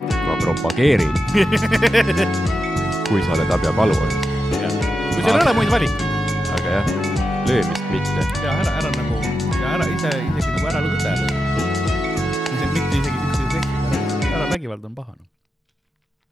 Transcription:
0.08 E3 A3 F#4 A4 F#5 C#6 E6, kick, closed hi-hat
0.12 C#4 F#4, shaker
0.39 F#1, claves, shaker
0.57 closed hi-hat, shaker
0.70 finger snap, closed hi-hat, shaker
0.85 F#1
0.98 A4, kick, closed hi-hat, shaker
1.15 kick, closed hi-hat, claves, shaker
1.27 F#1, closed hi-hat, shaker
1.57 closed hi-hat, shaker
1.74 C#2, closed hi-hat, shaker
1.87 C#5, finger snap, closed hi-hat, claves, shaker
2.16 F#2 E3 A3 C#4 F#4, shaker
2.34 closed hi-hat, shaker
2.44 E3 A3 C#4 E5, kick, closed hi-hat, shaker
2.50 F#4
2.63 claves
2.75 F#1, shaker
2.92 closed hi-hat, shaker
3.05 B4, finger snap, closed hi-hat, shaker
3.22 F#1
3.34 C#5, closed hi-hat, claves, shaker
3.51 kick, closed hi-hat, shaker
3.64 F#1 C#5, closed hi-hat, shaker
3.93 kick, closed hi-hat, shaker
4.10 C#2, closed hi-hat, claves, shaker
4.23 finger snap, closed hi-hat, shaker
4.51 G#2 E3 A3 C#4 F#4, shaker
4.70 closed hi-hat, shaker
4.79 C#3 D3 G#3 G#4 B4, kick, closed hi-hat, claves
4.83 F#4, shaker
5.10 G#1, shaker
5.28 closed hi-hat, shaker
5.41 D5, finger snap, closed hi-hat, shaker
5.56 G#1, claves
5.69 kick, closed hi-hat, shaker
5.86 kick, closed hi-hat, shaker
5.99 G#1 C#5, closed hi-hat, shaker
6.28 closed hi-hat, claves, shaker
6.45 E1, closed hi-hat, shaker
6.57 C#5, finger snap, closed hi-hat, shaker
6.86 G2 D3 G#3 C#4 F#4, shaker
6.98 A4
7.04 closed hi-hat, claves, shaker
7.14 D3 G3 B3 G4 B5, kick, closed hi-hat, shaker
7.20 F#5
7.46 G1, shaker
7.62 closed hi-hat, shaker
7.71 C#5
7.75 B4, finger snap, closed hi-hat, claves, shaker
7.92 G1
8.05 closed hi-hat, shaker
8.21 kick, closed hi-hat, shaker
8.33 G1 D5, closed hi-hat, shaker
8.52 claves
8.63 kick, closed hi-hat, shaker
8.80 D2, closed hi-hat, shaker
8.94 finger snap, closed hi-hat, shaker
9.09 kick
9.21 F#1 D3 G3 B3 F#4, claves, shaker
9.40 closed hi-hat, shaker
9.49 E3 A3 C#4 A4 C#5 C#6 E6, kick, closed hi-hat
9.53 F#4, shaker
9.81 F#1, claves, shaker
9.99 closed hi-hat, shaker
10.12 finger snap, closed hi-hat, shaker
10.27 F#1
10.40 E5, kick, closed hi-hat, shaker
10.56 kick, closed hi-hat, claves, shaker
10.69 F#1 F#5, closed hi-hat, shaker
11.00 closed hi-hat, shaker
11.15 C#2, closed hi-hat, shaker
11.29 E5, finger snap, closed hi-hat, claves, shaker
11.56 F#2 E3 A3 C#4 F#4, shaker
11.75 closed hi-hat, shaker
11.84 E3 A3 E5, kick, closed hi-hat
11.88 C#4 F#4, shaker
12.04 claves
12.17 F#1 C#5, shaker
12.33 closed hi-hat, shaker
12.46 finger snap, closed hi-hat, shaker
12.63 F#1
12.75 B4, closed hi-hat, claves, shaker
12.92 kick, closed hi-hat, shaker
13.04 F#1 A4, closed hi-hat, shaker
13.34 kick, closed hi-hat, shaker
13.50 C#2, closed hi-hat, claves, shaker
13.63 finger snap, closed hi-hat, shaker
13.91 G#2 E3 A3 C#4 F#4, shaker
14.09 closed hi-hat, shaker
14.19 D3 G#3, kick, closed hi-hat, claves, shaker
14.23 C#3 F#4 B4
14.52 shaker

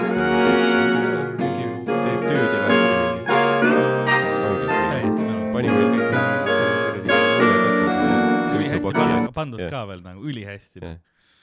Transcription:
Already playing: C#3 F#3 G#3 A#3
0.00 F#2 A#3 C#4 F4 F#4 G#4 A#4 F#5
0.44 F2 F#3 A#3 F4 G#4
0.92 A#1 F#3 A#3 F4 G#4
1.38 G#1 F#3 A#3 F4 G#4
1.86 F#1 F3 F#3 A#3 C#4 F4 G#4
2.22 G#3 C#4 F4 A#4
2.33 G#1 F#3 G#3 A#3 C#4 F4 G#4 B4
2.65 F#3 A#3 C#4 F4 G#4
2.70 C#5
2.80 A#1 F#3 A#3 F4 G#4
3.27 C#2 F#3 A#3 F4 F#4 G#4 A#4 C#5 F5 G#5
3.60 A#3 C4 D4 D#4 G4 A#4 C5
3.74 C2 C3 G3 A#3 D#4
4.06 G4 C5 D#5 A#5
4.10 D#3 A#3 C4 G4
4.21 G2 C3 G3 A#3 D#4
4.38 D#2
4.53 C2
4.68 F2 D#3 A3 C4 F4 C5 D#5 A5
5.01 A3 C4 D#4 F4 G4
5.16 F2 A2 D#3 A3 C4
5.63 A#2 F3 G#3 A#3 C#4 F4 G#4
5.67 F3 A#3 C#4 G#4
5.97 G#3 C#4 F4 A#4
6.10 A#2 B2 F3 G#3 C#4 F4 B4
6.46 A#3 F4 G#4 C#5
6.57 A#2 F3 G#3 C#4
7.05 F2 A#2 F3 G#3 A#3 C#4 F4 C#5
7.09 G#4
7.37 E3 F#3 A#3 D4 E4 A4 A#4 C#5
7.52 F#2 E3 A#3 D4
7.87 E3 A#3 D4 F#4
7.99 E2 F#2 E3 F#3 A#3 D4 E4 A4
8.46 A1 F#2 E3 A#3 D4
8.94 A#1 F#2 E3 F#3 A#3 D4 E4 A4 A#4 D5 F#5

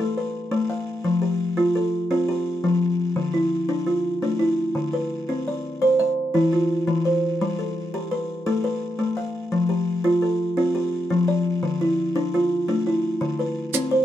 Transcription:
Already playing: B4
0.00 A3 A4
0.18 B4
0.51 A3
0.70 F5
1.04 F3
1.22 G4
1.57 F4
1.75 A4
2.11 C4 F4
2.28 G4
2.64 F3
3.16 D3
3.34 E4
3.69 D4
3.87 F4
4.22 A3 D4
4.39 E4
4.75 D3
4.93 B4
5.29 C4
5.48 D5
5.82 C5
5.99 E5
6.34 E3 E4
6.53 F4
6.87 E3
7.05 C5
7.41 G3
7.59 A4
7.94 G4
8.11 B4
8.46 A3 A4
8.64 B4
8.99 A3
9.17 F5
9.52 F3
9.69 G4
10.04 F4
10.22 A4
10.57 C4 F4
10.75 G4
11.10 F3
11.28 D5
11.63 D3
11.81 E4
12.16 D4
12.34 F4
12.68 A3 D4
12.87 E4
13.21 D3
13.39 B4
13.74 C4, maracas
13.91 C5

